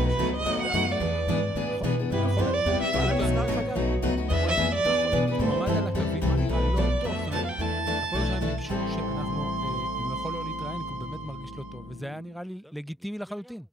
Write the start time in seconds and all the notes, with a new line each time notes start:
Already playing: B1 F#3 A3 D#4 F#4 B4
0.07 B4
0.17 C#2 B2 F#3 A3 D#4 F#4 B4
0.36 D#5
0.45 D#2 B2 F#3 A3 D#4 F#4 B4
0.62 F#5
0.73 F#2 B2 F#3 A3 D#4 F#4 B4
0.88 A3 D#4 F#4 D5
1.00 E2 E3 B3 D4 G#4 B4
1.27 G#2 E3 B3 D4 G#4 B4
1.55 A2 E3 B3 D4 G#4 B4
1.82 B2 E3 B3 D4 G#4 B4
1.99 B3 D4 G#4
2.10 G2 C3 G3 B3 E4 G4 B4
2.28 B4
2.38 F2 C3 G3 B3 E4 G4 C5
2.53 D5
2.65 E2 C3 G3 B3 E4 G4
2.81 E5, muted upright bass stroke
2.92 C2 C3 G3 B3 E4 G4
3.08 B3 E4 G4 C#5
3.20 B1 B2 F#3 A3 D#4 F#4 B4
3.48 A1 B2 F#3 A3 D#4 F#4 B4
3.75 B1 B2 F#3 A3 D#4 F#4 B4
4.03 C#2 B2 F#3 A3 D#4 F#4 B4
4.17 A3 D#4 F#4
4.28 E2 E3 B3 D4 G#4 B4 D#5
4.33 E5
4.48 E5
4.57 F2 E3 B3 D4 G#4 B4
4.75 D5
4.85 E2 E3 B3 D4 G#4 B4
5.12 B2 E3 B3 D4 G#4 B4
5.27 B3 D4 G#4 B4
5.39 A2 E3 G3 C4 E4 A4 C5
5.55 muted upright bass stroke
5.66 G2 E3 G3 C4 E4 A4
5.94 E2 E3 G3 C4 E4 A4
6.22 C2 E3 G3 C4 E4 A4
6.37 C4 E4 A4
6.49 B1 B2 F3 A3 D4 A4 B4
6.77 B2 F3 A3 D4 A4 B4 D5
7.04 F2 B2 F3 A3 D4 A4 B4 E5
7.31 B2 F3 A3 D4 A4 B4 A5
7.44 F5
7.48 G5
7.58 E2 E3 A3 D4 E4 A4 A5
7.86 E3 A3 D4 E4 A4
8.13 B1 E3 A3 D4 E4 A4
8.41 E3 A3 D4 E4 A4
8.68 A1 A2 E3 G3 C4 E4 A4 C6